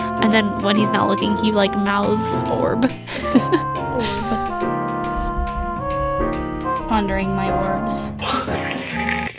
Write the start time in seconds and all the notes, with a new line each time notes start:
Already playing: A#1 D2 F4
0.17 D3 G3 C4 F4, ride
0.31 A1, hi-hat pedal, ride
0.59 A#2 D5, ride
0.74 A#1 A2 C3 F3 A#3 C5, ride
0.78 E4
1.17 F2 F3 A#3 E4 A4, hi-hat pedal, ride
1.22 A#4
1.45 ride
1.60 D2, ride
1.65 G4
1.91 F2 A4
2.03 A#1, ride
2.18 snare
2.31 C3 F3 A#3 E4, snare
2.45 ride
2.89 hi-hat pedal, ride
3.17 D2 A#2, snare, ride
3.23 D5
3.31 C#2 D#3 G#3 C#4 F4, ride
3.36 G#2 C5
3.74 D#3 G#3 C#4 F4, hi-hat pedal, ride
3.79 F2 A#4
4.17 D#2, ride
4.22 G4
4.45 C#2, muted upright bass stroke, ride
4.50 F4
4.60 C#2 F3 A#3 D#4 G4, ride
4.88 ride
5.04 ride
5.47 hi-hat pedal, ride
5.62 D#2
5.76 C2 G#2
5.80 C#5
5.90 C#2, ride
6.19 F3 A#3 D#4 G4
6.33 hi-hat pedal, ride
6.60 G#2 C5, ride
6.76 C2, ride
6.80 D#4
7.05 C2
7.19 C#2 F4, ride
7.46 D#3 G#3 C#4 F4
7.62 hi-hat pedal, high tom
7.76 high tom
7.90 high tom
8.05 floor tom
8.19 floor tom
8.33 snare
8.47 F2 D#3 G#3 C#4 F4, kick, crash
8.75 snare
8.89 D#2 F3, hi-hat pedal, ride
8.96 G#4
9.18 ride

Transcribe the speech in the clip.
And then when he's not looking, he like mouths orb. Orb. Pondering my orbs.